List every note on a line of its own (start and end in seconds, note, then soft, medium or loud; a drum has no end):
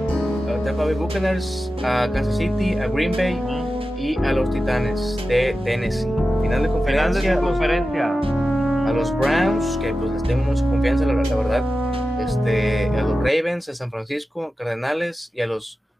0.00 0.15 A3 medium
0.00 0.10 E4 medium
0.08 2.08 C#2 medium
0.08 4.15 E3 soft
0.08 1.76 B3 soft
0.08 1.77 C#4 soft
0.08 4.14 G#4 soft
0.08 brush sweep soft
0.08 kick medium
0.08 ride soft
0.13 1.15 G#3 medium
0.13 4.17 D#4 soft
1.10 brush sweep soft
1.10 snare soft
1.10 hi-hat pedal soft
1.14 1.83 F#3 medium
1.77 4.15 B3 soft
1.77 4.15 C#4 soft
1.77 snare soft
1.81 2.83 G#3 medium
2.11 4.12 G#1 medium
2.11 brush sweep soft
2.81 3.20 A3 medium
3.12 brush sweep soft
3.12 snare soft
3.12 hi-hat pedal soft
3.18 3.99 B3 medium
3.80 snare soft
4.15 5.48 F#1 medium
4.15 6.19 E3 soft
4.15 6.19 F#3 soft
4.15 5.21 G#3 medium
4.15 6.19 C#4 soft
4.15 6.20 E4 soft
4.15 6.19 G#4 soft
4.15 brush sweep soft
5.18 5.87 F#3 medium
5.18 brush sweep soft
5.18 snare soft
5.18 hi-hat pedal medium
5.52 5.83 G#1 medium
5.85 6.16 E1 medium
5.85 6.86 A3 medium
6.16 7.82 F1 medium
6.16 8.20 D#3 soft
6.16 8.21 G3 soft
6.16 8.21 A3 soft
6.16 8.21 C4 soft
6.16 8.21 F4 soft
6.16 brush sweep soft
6.90 7.25 A3 medium
7.20 7.89 F4 medium
7.20 brush sweep soft
7.20 snare soft
7.20 hi-hat pedal soft
7.87 8.26 D4 medium
7.87 muted upright bass stroke soft
8.22 10.21 E1 medium
8.22 8.94 C#4 medium
8.22 brush sweep soft
8.22 snare soft
8.92 9.28 D#4 medium
9.21 12.27 E3 soft
9.21 9.88 G#3 soft
9.21 9.89 B3 soft
9.21 12.28 C#4 soft
9.21 brush sweep soft
9.21 snare soft
9.21 hi-hat pedal soft
9.26 10.08 E4 medium
9.26 12.29 F#4 medium
9.90 12.27 G#3 soft
9.90 12.28 B3 soft
9.90 12.29 E4 soft
10.24 12.23 B1 medium
10.24 brush sweep soft
10.24 snare soft
10.29 11.32 C#4 medium
11.24 brush sweep soft
11.24 snare soft
11.24 hi-hat pedal medium
11.30 12.33 B3 medium
11.93 snare soft
12.26 13.29 B1 medium
12.26 brush sweep soft
12.31 13.29 G#3 medium
12.90 13.29 E3 soft
12.90 13.29 B3 soft
12.96 13.29 C#4 soft
12.96 13.29 D4 soft
13.02 13.29 F#4 medium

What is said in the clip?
a Tampa Bay Buccaneers, a Kansas City, a Green Bay y a los Titanes de Tennessee. Final de conferencia. conferencia. A los Browns, que pues les tengo mucha confianza, la, verdad. Este, a los Ravens de San Francisco, Cardenales y a los